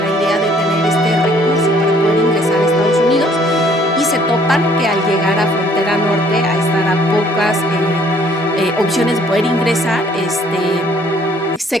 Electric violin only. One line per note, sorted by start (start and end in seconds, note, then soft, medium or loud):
0.05 0.45 D5 medium
0.43 0.86 E5 medium
0.84 1.26 F#5 medium
1.25 1.63 A4 medium
1.64 2.06 G4 medium
2.04 2.46 A4 medium
2.45 3.26 B4 medium
3.25 4.44 E5 medium